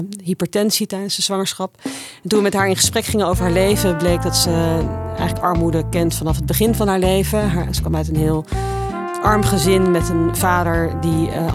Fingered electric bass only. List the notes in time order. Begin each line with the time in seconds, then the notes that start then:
3.33 A#1
3.71 A#1
4.08 A1
4.45 G1
4.81 F1
5.19 G1
5.56 A1
6.30 C2
6.67 C2
7.04 D2
7.41 C2
7.78 D#2
8.15 C2
8.53 A#1
9.26 A#1
9.63 A#1
10.01 A1
10.38 G1
10.75 F1
11.12 G1
11.49 A1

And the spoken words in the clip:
hypertensie tijdens de zwangerschap. En toen we met haar in gesprek gingen over haar leven, bleek dat ze eigenlijk armoede kent vanaf het begin van haar leven. Haar, ze kwam uit een heel arm gezin met een vader die uh,